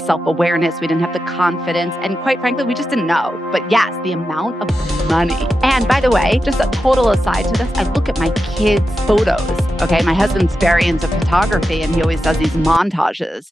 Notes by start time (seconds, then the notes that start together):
Already playing: F3 C4 F4 C5 F5 C6
1.87 D#5
4.69 F3 C4, kick, closed hi-hat, crash
4.79 F1 F3, closed hi-hat
4.89 F1 F3, open hi-hat
4.99 F1 F3 F5, closed hi-hat
5.10 F3, kick, snare, closed hi-hat
5.20 F1, closed hi-hat
5.30 F1 C4, open hi-hat
5.40 F1 G3, closed hi-hat
5.50 D#3, kick, closed hi-hat
5.61 G1, closed hi-hat
5.71 F1 C4, open hi-hat
5.81 F1 F3, closed hi-hat
5.91 kick, snare, closed hi-hat
6.01 F1 F3, closed hi-hat
6.12 F1 F3, open hi-hat
6.22 F1 F3, closed hi-hat
6.32 F3, kick, closed hi-hat
6.42 D#1, closed hi-hat
6.52 D#1 C4, open hi-hat
6.63 D#1 G3, closed hi-hat
6.73 D#3, kick, snare, closed hi-hat
6.83 F1, closed hi-hat
6.93 F1 C4, open hi-hat
7.03 F1 F3, closed hi-hat
7.14 F3, kick, closed hi-hat
7.24 F1 F3, closed hi-hat
7.34 F1 F3, open hi-hat
7.44 F1 F3, closed hi-hat
7.55 F3, kick, snare, closed hi-hat
7.65 F1, closed hi-hat
7.75 F1 C4, open hi-hat
7.85 F1 G3, closed hi-hat
7.95 D#3, kick, closed hi-hat
8.06 F1, closed hi-hat
8.16 F1 C4, open hi-hat
8.26 F1 F3, closed hi-hat
8.36 F3, kick, snare, closed hi-hat
8.46 F1 F3, closed hi-hat
8.57 F1 F3, open hi-hat
8.67 F1 F3, closed hi-hat
8.77 F3, kick, closed hi-hat
8.87 G1, closed hi-hat
8.97 F1 C4, open hi-hat
9.08 F1 G3, closed hi-hat
9.18 D#3, kick, snare, closed hi-hat
9.28 F1, closed hi-hat
9.38 F1 C4, open hi-hat
9.48 F1 F3, closed hi-hat
9.59 F3, kick, closed hi-hat
9.69 D#1 F3, closed hi-hat
9.79 D#1 F3, open hi-hat
9.89 D#1 F3, closed hi-hat
9.99 kick, snare, closed hi-hat
10.10 F1, closed hi-hat
10.20 F1 C4, open hi-hat
10.30 F1 G3, closed hi-hat
10.40 D#3, kick, closed hi-hat
10.50 F1, closed hi-hat
10.61 F1 G3, open hi-hat
10.71 F1 F4, closed hi-hat
10.81 F3, kick, snare, closed hi-hat
10.91 D#1, closed hi-hat
11.01 D#1, open hi-hat
11.12 D#1 G3, closed hi-hat
11.22 D#3 D#4, kick, closed hi-hat
11.32 D#1 D#3, closed hi-hat
11.38 A#4
11.42 D#1 D#3, open hi-hat
11.52 D#1 D#3, closed hi-hat
11.63 kick, snare, closed hi-hat
11.73 D#1, closed hi-hat
11.83 D#1 D#3, open hi-hat
11.93 D#1 F3, closed hi-hat
11.98 A#5
12.03 D3, kick, closed hi-hat
12.14 F1, closed hi-hat
12.24 D#1 A#3, open hi-hat
12.34 D#1 D#3, closed hi-hat
12.43 D#3 D#5, kick, snare, closed hi-hat
12.54 D#1 D#3, closed hi-hat
12.65 D#1 D#3, open hi-hat